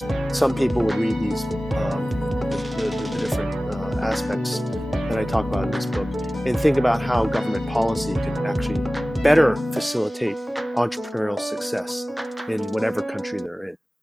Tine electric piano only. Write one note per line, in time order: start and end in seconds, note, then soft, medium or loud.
0.00 0.11 D3 medium
0.00 0.12 F#3 medium
0.00 0.12 A3 medium
0.00 0.12 B3 loud
0.00 0.12 D4 medium
0.11 1.11 C#3 medium
0.50 1.51 A3 medium
0.71 1.10 B3 medium
0.91 1.91 C#4 medium
1.11 2.11 B3 medium
1.51 2.52 E3 medium
1.71 2.72 C#3 medium
2.12 3.12 A3 medium
2.31 2.70 B3 loud
2.51 3.32 C#4 medium
2.71 3.32 B3 medium
3.12 3.32 E3 medium
3.31 4.32 D3 medium
3.73 4.73 A3 medium
3.92 4.31 B3 loud
4.12 5.13 D4 medium
4.33 5.33 B3 medium
4.73 5.73 F#3 medium
4.92 5.93 D3 medium
5.33 6.34 A3 medium
5.53 5.93 B3 loud
5.73 6.54 D4 medium
5.94 6.54 B3 medium
6.34 6.54 F#3 medium
6.55 7.55 C#3 medium
6.95 7.95 A3 medium
7.15 7.54 B3 medium
7.35 8.35 C#4 medium
7.55 8.56 B3 medium
7.95 8.96 E3 medium
8.15 9.16 C#3 medium
8.56 9.57 A3 medium
8.76 9.14 B3 loud
8.95 9.76 C#4 medium
9.16 9.76 B3 medium
9.56 9.76 E3 medium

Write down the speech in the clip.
some people would read these um, the, the, the different uh, aspects that I talk about in this book and think about how government policy can actually better facilitate entrepreneurial success in whatever country they're in.